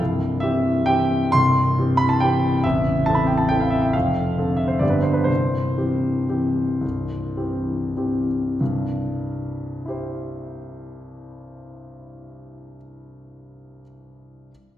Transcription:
0.00 0.41 C1 medium
0.00 0.41 C2 medium
0.40 0.83 E3 soft
0.40 0.83 C4 soft
0.40 0.83 G4 soft
0.40 0.86 E5 medium
0.86 1.29 E3 soft
0.86 1.29 C4 soft
0.86 1.30 G4 medium
0.86 1.32 G5 medium
1.32 1.76 C1 soft
1.32 1.76 C2 medium
1.32 1.98 C6 medium
1.79 2.18 E3 soft
1.79 2.18 C4 soft
1.79 2.18 G4 soft
1.97 2.09 B5 medium
2.09 2.20 A5 medium
2.20 2.61 E3 soft
2.20 2.61 C4 soft
2.20 2.61 G4 soft
2.20 2.64 G5 medium
2.64 3.06 A0 soft
2.64 3.06 A1 medium
2.64 3.06 E5 medium
3.06 3.47 E3 soft
3.06 3.48 C4 soft
3.06 3.48 A4 soft
3.06 3.17 A5 medium
3.15 3.27 B5 medium
3.27 3.39 G5 medium
3.38 3.50 A5 medium
3.49 3.90 E3 soft
3.49 3.90 C4 soft
3.49 3.91 A4 soft
3.49 3.61 G5 medium
3.60 3.72 F5 medium
3.70 3.82 E5 medium
3.82 3.93 G5 medium
3.93 4.37 F1 soft
3.93 4.37 F2 soft
3.93 4.59 F5 medium
4.38 4.79 D3 soft
4.38 4.79 C4 soft
4.38 4.79 A4 soft
4.57 4.69 E5 medium
4.68 4.81 C5 medium
4.79 5.27 G1 soft
4.79 5.27 G2 soft
4.79 5.25 D3 soft
4.79 5.25 B3 soft
4.79 5.25 G4 soft
4.79 4.92 D5 medium
4.90 5.03 B4 soft
5.02 5.16 C5 medium
5.13 5.27 B4 medium
5.24 5.76 C1 soft
5.24 5.76 C2 soft
5.24 8.26 C5 medium
5.77 6.25 E3 soft
5.77 6.25 C4 soft
5.77 6.26 G4 soft
6.29 6.78 E3 soft
6.29 6.78 C4 soft
6.29 6.78 G4 soft
6.81 7.35 C1 soft
6.81 7.35 C2 soft
7.37 7.93 E3 soft
7.37 7.93 C4 soft
7.37 7.93 G4 soft
7.97 8.55 E3 soft
7.97 8.55 C4 soft
7.97 8.56 G4 soft
8.60 12.76 C2 soft
8.60 12.77 G2 soft
9.86 13.80 E4 soft
9.86 13.82 G4 soft
9.86 13.82 C5 soft

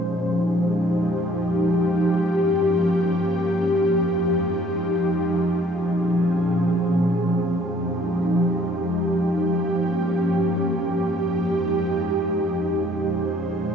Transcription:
0.00 1.71 F2 medium
0.00 3.49 F3 medium
0.00 1.71 G#3 medium
0.00 1.71 D#4 medium
0.00 5.29 G4 medium
1.73 3.51 G2 medium
1.73 3.51 A#3 medium
1.73 3.51 C#4 medium
3.53 5.32 F2 medium
3.53 13.75 F3 medium
3.53 5.32 G#3 medium
3.53 5.32 D#4 medium
5.33 7.12 A#2 medium
5.33 7.12 C4 medium
5.33 7.12 C#4 medium
5.33 7.12 G#4 medium
7.14 8.93 F2 medium
7.14 8.92 G#3 medium
7.14 8.93 D#4 medium
7.14 8.92 G4 medium
8.94 10.73 G2 medium
8.94 10.73 A#3 medium
8.94 10.73 C#4 medium
8.94 10.73 G4 medium
10.75 12.53 F2 medium
10.75 12.53 G#3 medium
10.75 12.53 D#4 medium
10.75 12.53 G4 medium
12.55 13.75 A#2 medium
12.55 13.75 G#3 medium
12.55 13.75 C#4 medium
12.55 13.75 C5 medium

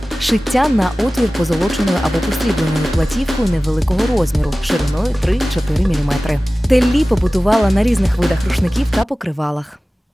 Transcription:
0.03 snare soft
0.11 0.66 F1 loud
0.11 snare medium
0.11 closed hi-hat medium
0.11 ride medium
0.20 ride soft
0.29 snare medium
0.29 closed hi-hat medium
0.29 ride medium
0.29 shaker medium
0.38 ride soft
0.47 snare loud
0.47 snare medium
0.47 closed hi-hat medium
0.47 ride medium
0.56 shaker soft
0.64 1.51 A1 loud
0.64 snare medium
0.64 closed hi-hat medium
0.64 ride medium
0.64 shaker medium
0.82 snare medium
0.82 closed hi-hat medium
0.82 ride medium
0.91 shaker soft
1.00 snare medium
1.00 closed hi-hat medium
1.00 ride medium
1.00 shaker medium
1.09 snare medium
1.17 snare medium
1.17 snare loud
1.17 closed hi-hat medium
1.17 ride medium
1.26 ride soft
1.26 shaker soft
1.35 snare medium
1.35 open hi-hat medium
1.35 ride medium
1.35 shaker medium
1.53 1.86 F1 loud
1.53 snare medium
1.53 closed hi-hat medium
1.53 ride medium
1.62 snare medium
1.62 ride soft
1.62 shaker soft
1.70 snare loud
1.70 closed hi-hat medium
1.70 ride medium
1.70 shaker medium
1.79 snare medium
1.88 snare loud
1.88 closed hi-hat medium
1.88 ride medium
1.97 2.07 C2 loud
1.97 snare medium
1.97 ride soft
1.97 shaker soft
2.05 2.60 A1 loud
2.05 snare loud
2.05 closed hi-hat medium
2.05 ride medium
2.05 shaker medium
2.14 snare medium
2.23 snare loud
2.23 closed hi-hat medium
2.23 ride medium
2.32 snare soft
2.32 snare medium
2.32 shaker soft
2.41 snare medium
2.41 snare loud
2.41 closed hi-hat medium
2.41 ride medium
2.41 shaker medium
2.50 snare medium
2.50 ride soft
2.58 2.92 D1 loud
2.58 snare loud
2.58 closed hi-hat medium
2.58 open hi-hat medium
2.67 snare medium
2.67 ride soft
2.67 shaker soft
2.76 snare loud
2.76 open hi-hat medium
2.76 ride medium
2.76 shaker medium
2.85 snare loud
2.85 snare medium
2.93 3.48 D1 loud
2.93 kick loud
2.93 closed hi-hat medium
2.93 ride medium
2.93 crash loud
3.02 cross-stick medium
3.02 ride soft
3.11 snare soft
3.11 closed hi-hat loud
3.11 ride medium
3.11 shaker medium
3.20 ride soft
3.29 snare loud
3.29 closed hi-hat medium
3.29 ride medium
3.47 4.33 G1 loud
3.47 closed hi-hat loud
3.47 ride medium
3.47 shaker medium
3.64 closed hi-hat medium
3.64 ride medium
3.73 shaker soft
3.82 kick loud
3.82 closed hi-hat loud
3.82 ride medium
3.82 shaker medium
3.91 snare medium
3.99 snare loud
3.99 closed hi-hat medium
3.99 ride medium
4.08 cross-stick soft
4.08 ride soft
4.17 open hi-hat medium
4.17 ride medium
4.17 shaker medium
4.35 4.69 D1 loud
4.35 kick loud
4.35 closed hi-hat medium
4.35 ride medium
4.44 cross-stick medium
4.44 ride soft
4.52 snare loud
4.52 closed hi-hat medium
4.52 ride medium
4.52 shaker medium
4.62 ride soft
4.70 snare loud
4.70 closed hi-hat medium
4.70 ride medium
4.79 4.89 A1 loud
4.79 snare loud
4.79 ride medium
4.88 5.75 G1 loud
4.88 closed hi-hat medium
4.88 ride soft
4.88 shaker medium
4.97 ride medium
5.05 closed hi-hat medium
5.05 ride medium
5.14 cross-stick soft
5.14 snare soft
5.14 shaker soft
5.23 kick loud
5.23 snare medium
5.23 closed hi-hat medium
5.23 ride medium
5.23 shaker medium
5.32 cross-stick soft
5.32 ride soft
5.41 snare loud
5.41 closed hi-hat medium
5.41 open hi-hat medium
5.50 ride soft
5.58 open hi-hat medium
5.58 ride medium
5.58 shaker medium
5.67 snare medium
5.76 6.31 F1 loud
5.76 kick loud
5.76 closed hi-hat medium
5.76 ride medium
5.85 cross-stick medium
5.85 ride soft
5.94 snare soft
5.94 closed hi-hat medium
5.94 ride medium
5.94 shaker medium
6.03 ride soft
6.11 snare loud
6.11 closed hi-hat medium
6.11 ride medium
6.29 7.16 A1 medium
6.29 closed hi-hat medium
6.29 ride medium
6.29 shaker medium
6.46 closed hi-hat medium
6.46 ride medium
6.56 shaker soft
6.64 kick loud
6.64 closed hi-hat medium
6.64 ride medium
6.64 shaker medium
6.73 snare medium
6.82 snare loud
6.82 closed hi-hat medium
6.82 ride medium
6.91 cross-stick soft
6.91 ride soft
7.00 open hi-hat medium
7.00 ride medium
7.00 shaker medium
7.17 7.51 F1 loud
7.17 kick loud
7.17 closed hi-hat medium
7.17 ride medium
7.26 cross-stick medium
7.26 ride soft
7.26 shaker soft
7.35 closed hi-hat medium
7.35 ride medium
7.35 shaker medium
7.52 snare loud
7.52 closed hi-hat medium
7.52 ride medium
7.62 7.72 C2 loud
7.62 ride soft
7.70 8.24 A1 loud
7.70 closed hi-hat medium
7.70 ride medium
7.70 shaker medium
7.88 closed hi-hat medium
7.88 ride loud
7.97 cross-stick soft
7.97 snare soft
7.97 shaker soft
8.05 kick loud
8.05 snare medium
8.05 closed hi-hat medium
8.05 ride medium
8.05 shaker medium
8.14 cross-stick soft
8.14 ride soft
8.23 8.57 A#1 loud
8.23 snare loud
8.23 closed hi-hat medium
8.23 ride medium
8.40 open hi-hat medium
8.40 ride medium
8.40 shaker medium
8.50 snare loud
8.50 ride medium
8.58 9.04 A#1 loud
8.58 kick loud
8.58 closed hi-hat medium
8.58 ride medium
8.67 cross-stick medium
8.67 ride soft
8.76 snare soft
8.76 closed hi-hat medium
8.76 ride medium
8.76 shaker medium
8.86 ride soft
8.93 snare loud
8.93 closed hi-hat medium
8.93 ride medium

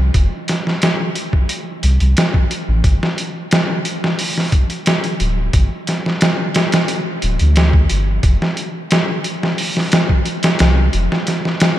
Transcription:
0.00 0.11 C2 medium
0.14 0.30 F1 loud
0.14 kick loud
0.14 closed hi-hat medium
0.48 snare medium
0.48 closed hi-hat medium
0.67 snare soft
0.82 snare loud
0.82 closed hi-hat medium
1.15 closed hi-hat medium
1.33 kick medium
1.49 closed hi-hat medium
1.83 1.99 C2 medium
1.83 closed hi-hat medium
2.00 2.15 C2 loud
2.00 closed hi-hat soft
2.17 snare loud
2.17 closed hi-hat medium
2.34 kick loud
2.51 closed hi-hat medium
2.68 2.82 A1 medium
2.84 3.00 G1 loud
2.84 kick loud
2.84 closed hi-hat medium
3.03 snare medium
3.18 closed hi-hat medium
3.51 snare loud
3.51 closed hi-hat medium
3.85 closed hi-hat medium
4.04 snare medium
4.19 open hi-hat medium
4.38 snare soft
4.52 kick loud
4.52 closed hi-hat medium
4.70 closed hi-hat soft
4.86 snare loud
4.86 closed hi-hat medium
5.04 closed hi-hat soft
5.20 5.50 D1 medium
5.20 closed hi-hat medium
5.53 5.69 G1 loud
5.53 kick loud
5.53 closed hi-hat medium
5.87 snare soft
5.87 closed hi-hat medium
6.06 snare soft
6.21 snare loud
6.21 closed hi-hat medium
6.55 snare loud
6.55 closed hi-hat medium
6.72 snare loud
6.72 closed hi-hat medium
6.88 closed hi-hat medium
7.22 7.38 D1 medium
7.22 closed hi-hat medium
7.39 7.87 D2 loud
7.39 closed hi-hat soft
7.56 snare loud
7.56 closed hi-hat medium
7.73 kick loud
7.89 8.20 G1 medium
7.89 closed hi-hat medium
8.23 8.39 F1 loud
8.23 kick loud
8.23 closed hi-hat medium
8.42 snare medium
8.57 closed hi-hat medium
8.91 snare loud
8.91 closed hi-hat medium
9.24 closed hi-hat medium
9.43 snare medium
9.58 open hi-hat medium
9.77 snare soft
9.92 snare loud
9.92 closed hi-hat medium
10.09 kick medium
10.25 closed hi-hat medium
10.43 snare loud
10.43 closed hi-hat medium
10.59 10.90 C2 medium
10.59 snare loud
10.59 closed hi-hat medium
10.93 11.09 F1 loud
10.93 closed hi-hat medium
11.12 snare soft
11.27 snare soft
11.27 closed hi-hat medium
11.45 snare soft
11.60 snare loud
11.60 closed hi-hat medium

